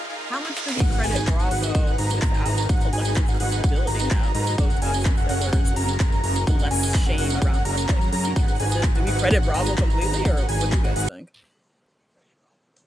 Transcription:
Already playing: reverse cymbal
0.09 D#4 F4 G#4 A#4 F5
0.33 D#4 F4 G#4 A#4 F5
0.45 snare
0.57 D#4 F4 G#4 A#4 F5, snare
0.68 snare
0.80 G#1 D#4 F#4 G#4 B4 F#5, kick, closed hi-hat, crash, tambourine, impact
0.92 closed hi-hat, tambourine
1.04 G#1 D#4 F#4 G#4 B4 G#5, open hi-hat
1.16 closed hi-hat, tambourine
1.27 kick, clap, closed hi-hat, tambourine
1.39 G#1 D#4 F#4 G#4 B4 F#5, closed hi-hat, tambourine
1.51 G#1 D#4 F#4 G#4 B4 F#5, open hi-hat
1.63 closed hi-hat, tambourine
1.75 G#1 D#4 F#4 G#4 B4 F#5, kick, closed hi-hat, tambourine
1.87 tambourine
1.98 G#1 D#4 F#4 G#4 B4 A#5, open hi-hat
2.10 closed hi-hat, tambourine
2.22 G#1 D#4 F#4 G#4 B4 A#5, kick, clap, closed hi-hat, tambourine
2.34 tambourine
2.46 G#1 D#4 F#4 G#4 B4 A#5, open hi-hat
2.57 closed hi-hat, tambourine
2.69 G#1 D#4 F#4 G#4 B4 F#5, kick, closed hi-hat, tambourine
2.81 closed hi-hat, tambourine
2.93 G#1 D#4 F#4 G#4 B4 G#5, open hi-hat
3.05 closed hi-hat, tambourine
3.16 kick, clap, closed hi-hat, tambourine
3.28 G#1 D#4 F#4 G#4 B4 F#5, closed hi-hat, tambourine
3.40 G#1 D#4 F#4 G#4 B4 F#5, open hi-hat
3.52 closed hi-hat, tambourine
3.64 G#1 D#4 F#4 G#4 B4 F#5, kick, closed hi-hat, tambourine
3.76 tambourine
3.87 G#1 D#4 F#4 G#4 B4 A#5, open hi-hat
3.99 closed hi-hat, tambourine
4.11 G#1 D#4 F#4 G#4 B4 A#5, kick, clap, closed hi-hat, tambourine
4.23 tambourine
4.35 G#2 D#4 F#4 G#4 B4 A#5, open hi-hat
4.46 closed hi-hat, tambourine
4.58 F#1 C#4 F#4 G#4 A#4 F#5, kick, closed hi-hat, tambourine
4.70 closed hi-hat, tambourine
4.82 F#1 C#4 F#4 G#4 A#4 G#5, open hi-hat
4.94 closed hi-hat, tambourine
5.05 kick, clap, closed hi-hat, tambourine
5.17 F#1 C#4 F#4 G#4 A#4 F#5, closed hi-hat, tambourine
5.29 F#1 C#4 F#4 G#4 A#4 F#5, open hi-hat
5.41 closed hi-hat, tambourine
5.53 F#1 C#4 F#4 G#4 A#4 F#5, kick, closed hi-hat, tambourine
5.65 tambourine
5.76 F#1 C#4 F#4 G#4 A#4 A#5, open hi-hat
5.88 closed hi-hat, tambourine
6.00 F#1 C#4 F#4 G#4 A#4 A#5, kick, clap, closed hi-hat, tambourine
6.12 tambourine
6.23 F#1 C#4 F#4 G#4 A#4 A#5, open hi-hat
6.35 closed hi-hat, tambourine
6.47 F#1 C#4 F#4 G#4 A#4 F#5, kick, closed hi-hat, tambourine
6.59 closed hi-hat, tambourine
6.71 F#1 C#4 F#4 G#4 A#4 G#5, open hi-hat
6.83 closed hi-hat, tambourine
6.94 kick, clap, closed hi-hat, tambourine
7.06 F#1 C#4 F#4 G#4 A#4 F#5, closed hi-hat, tambourine
7.18 F#1 C#4 F#4 G#4 A#4 F#5, open hi-hat
7.30 tambourine
7.42 F#1 C#4 F#4 G#4 A#4 F#5, kick, closed hi-hat, tambourine
7.54 closed hi-hat, tambourine
7.65 F#1 C#4 F#4 G#4 A#4 A#5, open hi-hat
7.78 tambourine
7.89 F#2 C#4 F#4 G#4 A#4 A#5, kick, clap, closed hi-hat, tambourine
8.01 tambourine
8.12 F#2 C#4 F#4 G#4 A#4 A#5, open hi-hat
8.24 closed hi-hat, tambourine
8.36 G#1 D#4 F#4 G#4 B4 F#5, kick, closed hi-hat, tambourine
8.48 closed hi-hat, tambourine
8.60 G#1 D#4 F#4 G#4 B4 G#5, open hi-hat
8.71 closed hi-hat, tambourine
8.83 kick, clap, closed hi-hat, tambourine
8.95 G#1 D#4 F#4 G#4 B4 F#5, closed hi-hat, tambourine
9.07 G#1 D#4 F#4 G#4 B4 F#5, open hi-hat
9.19 closed hi-hat, tambourine
9.31 G#1 D#4 F#4 G#4 B4 F#5, kick, closed hi-hat, tambourine
9.43 tambourine
9.54 G#1 D#4 F#4 G#4 B4 A#5, open hi-hat
9.66 closed hi-hat, tambourine
9.78 G#1 D#4 F#4 G#4 B4 A#5, kick, clap, closed hi-hat, tambourine
9.90 tambourine
10.01 G#1 D#4 F#4 G#4 B4 A#5, open hi-hat
10.14 tambourine
10.25 G#1 D#4 F#4 G#4 B4 F#5, kick, closed hi-hat, tambourine
10.37 closed hi-hat, tambourine
10.49 G#1 D#4 F#4 G#4 B4 G#5, open hi-hat
10.61 closed hi-hat, tambourine
10.72 kick, clap, closed hi-hat, tambourine
10.84 G#1 D#4 F#4 G#4 B4 F#5, closed hi-hat, tambourine
10.96 G#1 D#4 F#4 G#4 B4 F#5, open hi-hat

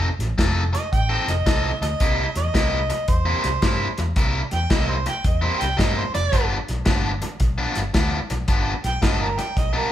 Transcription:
0.19 A1, snare, closed hi-hat
0.38 F1 F3 C4 D#4 A4, kick, snare, closed hi-hat
0.73 D#5, muted overdriven electric guitar stroke, snare, closed hi-hat
0.92 A1 G5, kick, closed hi-hat
1.09 F3 C4 D#4 A4
1.28 F1 D#5, snare, closed hi-hat
1.46 C2 F3 C4 D#4 A4, kick, snare, closed hi-hat
1.81 D2 D#5, muted overdriven electric guitar stroke, snare, closed hi-hat
2.00 C2 C3 G3 A#3 E4, kick, closed hi-hat
2.35 E2 D#5, snare, closed hi-hat
2.54 C2 C3 G3 A#3 E4, kick, snare, closed hi-hat
2.90 muted overdriven electric guitar stroke, snare, closed hi-hat
3.08 E2 C5, kick, closed hi-hat
3.25 C3 G3 A#3 E4
3.44 C2, snare, closed hi-hat
3.62 G2 C3 G3 A#3 E4, kick, snare, closed hi-hat
3.98 E2, muted overdriven electric guitar stroke, snare, closed hi-hat
4.16 C2 C3 G3 A#3 E4, kick, closed hi-hat
4.51 E2 G5, snare, closed hi-hat
4.70 C2 C3 G3 A#3 E4 D#5, kick, snare, closed hi-hat
4.90 C5
5.06 G5, muted overdriven electric guitar stroke, snare, closed hi-hat
5.24 E2 D#5, kick, closed hi-hat
5.42 C3 G3 A#3 E4 C5
5.61 C2 G5, snare, closed hi-hat
5.77 G2 C3 G3 A#3 E4 D#5, kick, snare, closed hi-hat
5.97 C5
6.14 F1 D5, muted overdriven electric guitar stroke, snare, closed hi-hat
6.32 G1 G2 F3 B3 D4, kick, closed hi-hat
6.68 B1, snare, closed hi-hat
6.85 G1 G2 F3 B3 D4, kick, snare, closed hi-hat
7.22 muted overdriven electric guitar stroke, snare, closed hi-hat
7.40 B1, kick, snare, closed hi-hat
7.58 G2 F3 B3 D4
7.75 G1, snare, closed hi-hat
7.94 D2 G2 F3 B3 D4, kick, snare, closed hi-hat
8.30 B1, muted overdriven electric guitar stroke, snare, closed hi-hat
8.48 G1 G2 F3 B3 D4, kick, closed hi-hat
8.84 B1 G5, snare, closed hi-hat
9.02 G1 G2 F3 B3 D4 D#5, kick, snare, closed hi-hat
9.21 A#4
9.38 G5, muted overdriven electric guitar stroke, snare, closed hi-hat
9.57 B1 D#5, kick, snare, closed hi-hat
9.73 G2 F3 B3 D4 A#4

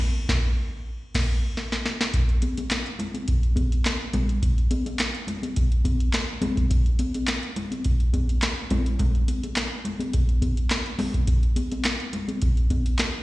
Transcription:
0.29 kick, snare
1.14 kick, snare, crash
1.57 snare
1.72 snare
1.86 snare
2.01 snare
2.14 kick, closed hi-hat
2.29 closed hi-hat
2.42 closed hi-hat, high conga
2.57 closed hi-hat, high conga
2.71 snare, clap, closed hi-hat, muted conga
2.86 closed hi-hat
2.99 closed hi-hat, muted conga, low conga
3.14 closed hi-hat, high conga
3.28 kick, closed hi-hat, muted conga
3.43 closed hi-hat
3.56 kick, closed hi-hat, muted conga, high conga
3.72 closed hi-hat
3.85 snare, clap, closed hi-hat, muted conga
4.13 kick, closed hi-hat, high conga, low conga
4.29 closed hi-hat
4.42 kick, closed hi-hat
4.58 closed hi-hat
4.71 closed hi-hat, muted conga, high conga
4.86 closed hi-hat, high conga
4.99 snare, clap, closed hi-hat, muted conga
5.15 closed hi-hat
5.27 closed hi-hat, muted conga, low conga
5.43 closed hi-hat, high conga
5.56 kick, closed hi-hat, muted conga
5.72 closed hi-hat
5.85 kick, closed hi-hat, muted conga, high conga
6.00 closed hi-hat
6.13 snare, clap, closed hi-hat, muted conga
6.42 closed hi-hat, muted conga, high conga, low conga
6.57 kick, closed hi-hat
6.70 kick, closed hi-hat, muted conga
6.86 closed hi-hat
6.99 closed hi-hat, muted conga, high conga
7.14 closed hi-hat, high conga
7.27 snare, clap, closed hi-hat, muted conga
7.43 closed hi-hat
7.56 closed hi-hat, muted conga, low conga
7.71 closed hi-hat, high conga
7.84 kick, closed hi-hat, muted conga
8.00 closed hi-hat
8.13 kick, closed hi-hat, muted conga, high conga
8.29 closed hi-hat
8.42 snare, clap, closed hi-hat, muted conga
8.70 kick, closed hi-hat, muted conga, high conga, low conga
8.86 closed hi-hat
8.99 kick, closed hi-hat, low conga
9.15 closed hi-hat
9.28 closed hi-hat, muted conga, high conga
9.43 closed hi-hat, high conga
9.56 snare, clap, closed hi-hat, muted conga
9.85 closed hi-hat, low conga
10.00 closed hi-hat, high conga
10.13 kick, closed hi-hat, muted conga
10.29 closed hi-hat
10.42 kick, closed hi-hat, muted conga, high conga
10.57 closed hi-hat
10.70 snare, clap, closed hi-hat
10.86 closed hi-hat
10.99 open hi-hat, muted conga, high conga, low conga
11.14 kick, closed hi-hat
11.27 kick, closed hi-hat, muted conga
11.43 closed hi-hat
11.56 closed hi-hat, muted conga, high conga
11.72 closed hi-hat, high conga
11.84 snare, clap, closed hi-hat
12.00 closed hi-hat
12.13 closed hi-hat, muted conga, low conga
12.28 closed hi-hat, high conga
12.42 kick, closed hi-hat, muted conga
12.57 closed hi-hat
12.70 kick, closed hi-hat, muted conga, high conga
12.86 closed hi-hat
12.99 snare, clap, closed hi-hat, muted conga

